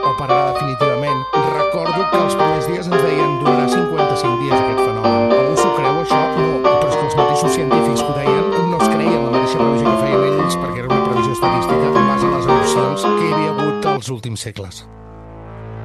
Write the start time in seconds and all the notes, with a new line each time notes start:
0.03 C5
0.29 F#4 D5
0.55 D#5
0.81 A4 D5
1.07 C5
1.33 G4 A#4
1.59 D5
1.85 D#4 D#5
1.93 F5
2.00 D#5
2.12 G3 F4
2.39 D#3 G4
2.92 C3 G#4 F5
3.19 F4
3.45 B2 G4
3.72 G#4
3.98 D3 G4
4.24 F4
4.51 C3 D#4 G5
4.77 G4
5.04 A#2 D4 G5
5.30 C3 D5
5.57 D3 F4 A#4
5.84 G4
6.10 D#3 C4 G4
6.37 C3
6.64 D3 D4 F#4
6.92 D#3
7.17 D3 F#4 A4
7.44 C3
7.71 A#2 G4
7.98 D3
8.26 G2 A4
8.52 A#4
8.80 A2 G4
9.06 A#2
9.33 C3 D#4
9.59 A#2
9.85 A2 F4
10.12 G2
10.38 F2
10.90 D2 G4
11.16 F4
11.42 F2 D#4 G5
11.69 D#2 F5
11.95 C#2 F4 C#5
12.21 F2
12.48 D#2 G4 A#4
12.56 G#4
12.62 A#4
12.76 G2
13.04 G#2 F4 G#4
13.32 D#4
13.58 G#4
13.86 G4